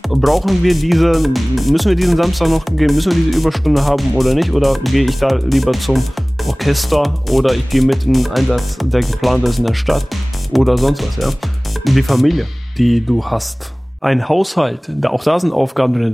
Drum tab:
CC |----------------|----------------|----------------|----------------|
HH |xxoxxxoxxxoxxxox|xxoxxxoxxxoxxxox|xxoxxxoxxxoxxxox|xxoxxxoxxxoxxxox|
SD |----o---o--ro-r-|---ro-r---r-o---|----o---o--ro-r-|---ro-r---r-o---|
BD |o---o---o---o---|o---o---o---o---|o---o---o---o---|o---o---o---o---|

CC |----------------|----------------|----------------|x---------------|
HH |xxoxxxoxxxoxxxox|xxoxxxoxxxoxxxox|xxoxxxoxxxoxxxox|----------------|
SD |----o---o--ro-r-|---ro-r---r-o---|---ro---o--ro---|----------------|
BD |o---o---o---o---|o---o---o---o---|o---o---o---o---|----------------|